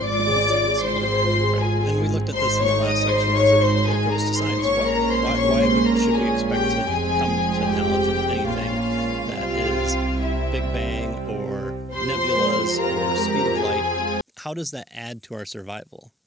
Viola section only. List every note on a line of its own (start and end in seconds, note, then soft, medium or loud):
0.07 0.24 G#3 medium
0.07 0.24 F4 medium
0.26 0.45 C4 medium
0.26 0.44 G#4 medium
0.46 0.64 G#3 medium
0.46 0.64 F4 medium
0.65 0.83 C4 medium
0.65 0.83 G#4 medium
0.84 1.01 G#3 medium
0.84 1.01 F4 medium
1.02 1.21 C4 medium
1.02 1.21 G#4 medium
1.22 1.41 G#3 medium
1.22 1.41 F4 medium
1.42 1.60 C4 medium
1.42 1.60 G#4 medium
1.61 1.78 G#3 medium
1.61 1.78 F4 medium
1.80 1.98 C4 medium
1.80 1.98 G#4 medium
1.98 2.17 G#3 medium
1.98 2.17 F4 medium
2.16 2.35 C4 medium
2.16 2.35 G#4 medium
2.35 3.07 G#3 medium
2.35 3.07 D#4 medium
3.11 3.86 G#3 medium
3.11 3.86 D#4 medium
3.88 4.62 G#3 medium
3.88 4.62 D#4 medium
4.63 5.37 G#3 medium
4.63 5.38 C#4 medium
5.39 6.14 G#3 medium
5.39 6.14 C#4 medium
6.16 6.89 G#3 medium
6.16 6.89 C#4 medium
6.92 8.45 G#3 medium
6.92 8.45 C4 medium
8.47 8.90 A#3 medium
8.47 9.34 C#4 medium
8.90 9.33 G#3 medium
9.33 10.21 G3 medium
9.33 10.20 C4 medium
10.23 11.69 G3 medium
10.23 11.69 C4 medium
11.93 12.12 C3 medium
11.93 14.21 C4 medium
12.12 12.34 F3 medium
12.34 12.55 G#3 medium
12.55 12.76 F3 medium
12.76 12.96 C3 medium
12.96 13.17 F3 medium
13.16 13.37 G#3 medium
13.37 13.57 F3 medium
13.57 13.77 C3 medium
13.77 13.97 F3 medium
13.97 14.18 G#3 medium
14.18 14.21 F3 medium